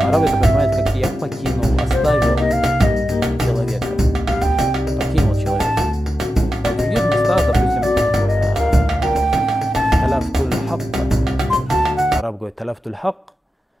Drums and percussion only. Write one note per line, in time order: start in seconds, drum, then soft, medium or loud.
0.01 pandeiro soft
0.01 tamborim medium
0.01 shaker soft
0.13 pandeiro medium
0.13 shaker medium
0.27 pandeiro medium
0.27 tamborim medium
0.27 shaker medium
0.43 pandeiro medium
0.43 tamborim medium
0.43 shaker medium
0.43 surdo loud
0.59 pandeiro soft
0.59 shaker soft
0.72 pandeiro medium
0.86 pandeiro medium
0.86 tamborim medium
0.86 shaker medium
1.04 pandeiro medium
1.04 tamborim medium
1.04 shaker medium
1.04 surdo medium
1.19 pandeiro soft
1.19 shaker soft
1.32 pandeiro medium
1.46 pandeiro medium
1.46 tamborim medium
1.46 shaker medium
1.63 pandeiro medium
1.63 shaker medium
1.63 surdo loud
1.79 pandeiro soft
1.79 tamborim medium
1.79 shaker soft
1.91 pandeiro medium
1.91 tamborim medium
1.91 shaker medium
1.91 surdo medium
2.05 pandeiro medium
2.05 shaker medium
2.22 pandeiro medium
2.22 tamborim medium
2.22 shaker medium
2.22 surdo medium
2.38 pandeiro soft
2.38 tamborim medium
2.38 shaker soft
2.51 pandeiro medium
2.51 shaker medium
2.64 pandeiro medium
2.64 tamborim medium
2.64 shaker medium
2.81 pandeiro medium
2.81 tamborim medium
2.81 shaker medium
2.81 surdo loud
2.96 pandeiro soft
2.96 shaker soft
3.09 pandeiro medium
3.09 shaker medium
3.22 pandeiro medium
3.22 tamborim medium
3.22 shaker medium
3.40 pandeiro medium
3.40 tamborim medium
3.40 shaker medium
3.40 surdo medium
3.55 pandeiro soft
3.55 shaker soft
3.68 pandeiro medium
3.68 shaker medium
3.82 pandeiro medium
3.82 tamborim medium
3.82 shaker medium
3.99 pandeiro medium
3.99 shaker medium
3.99 surdo loud
4.15 pandeiro soft
4.15 tamborim medium
4.15 shaker soft
4.27 pandeiro medium
4.27 tamborim medium
4.27 surdo medium
4.42 pandeiro medium
4.42 shaker medium
4.59 pandeiro medium
4.59 tamborim medium
4.59 shaker medium
4.59 surdo medium
4.74 pandeiro soft
4.74 tamborim medium
4.74 shaker soft
4.87 pandeiro medium
5.01 pandeiro medium
5.01 tamborim medium
5.01 shaker medium
5.18 pandeiro medium
5.18 tamborim medium
5.18 shaker medium
5.18 surdo loud
5.34 pandeiro soft
5.34 shaker soft
5.46 pandeiro medium
5.46 shaker medium
5.60 pandeiro medium
5.60 tamborim medium
5.60 shaker medium
5.77 pandeiro medium
5.77 tamborim medium
5.77 shaker medium
5.77 surdo medium
5.93 pandeiro soft
5.93 shaker soft
6.06 pandeiro medium
6.20 pandeiro medium
6.20 tamborim medium
6.20 shaker medium
6.36 pandeiro medium
6.36 shaker medium
6.36 surdo loud
6.52 pandeiro soft
6.52 tamborim medium
6.52 shaker soft
6.65 pandeiro medium
6.65 tamborim medium
6.65 shaker medium
6.65 surdo medium
6.79 pandeiro medium
6.79 shaker medium
6.96 pandeiro medium
6.96 tamborim medium
6.96 shaker medium
6.96 surdo medium
7.12 pandeiro soft
7.12 tamborim medium
7.12 shaker soft
7.25 pandeiro medium
7.38 pandeiro medium
7.38 tamborim medium
7.38 shaker medium
7.55 pandeiro medium
7.55 tamborim medium
7.55 shaker medium
7.55 surdo loud
7.70 pandeiro soft
7.70 shaker soft
7.83 pandeiro medium
7.83 shaker medium
7.97 pandeiro medium
7.97 tamborim medium
7.97 shaker medium
8.14 pandeiro medium
8.14 tamborim medium
8.14 shaker medium
8.14 surdo medium
8.30 pandeiro soft
8.30 shaker soft
8.42 pandeiro medium
8.56 pandeiro medium
8.56 tamborim medium
8.56 shaker medium
8.73 pandeiro medium
8.73 shaker medium
8.73 surdo loud
8.89 pandeiro soft
8.89 tamborim medium
8.89 shaker soft
9.02 pandeiro medium
9.02 tamborim medium
9.16 pandeiro medium
9.16 shaker medium
9.33 pandeiro medium
9.33 tamborim medium
9.33 shaker medium
9.33 surdo medium
9.48 pandeiro soft
9.48 tamborim medium
9.48 shaker soft
9.61 pandeiro medium
9.75 pandeiro medium
9.75 tamborim medium
9.75 shaker medium
9.92 pandeiro medium
9.92 tamborim medium
9.92 shaker medium
9.92 surdo loud
10.08 pandeiro soft
10.08 shaker soft
10.21 pandeiro medium
10.35 pandeiro medium
10.35 tamborim medium
10.35 shaker medium
10.52 pandeiro medium
10.52 tamborim medium
10.52 shaker medium
10.52 surdo medium
10.67 pandeiro soft
10.67 shaker soft
10.80 pandeiro medium
10.80 shaker medium
10.94 pandeiro medium
10.94 tamborim medium
10.94 shaker medium
11.11 pandeiro medium
11.11 shaker medium
11.11 surdo loud
11.27 pandeiro soft
11.27 tamborim medium
11.27 shaker soft
11.39 pandeiro medium
11.39 tamborim medium
11.39 shaker medium
11.53 pandeiro medium
11.53 shaker medium
11.70 pandeiro medium
11.70 tamborim medium
11.70 shaker medium
11.70 surdo medium
11.85 pandeiro soft
11.85 tamborim medium
11.85 shaker soft
11.99 pandeiro medium
11.99 shaker medium
12.12 pandeiro medium
12.12 tamborim medium
12.12 shaker medium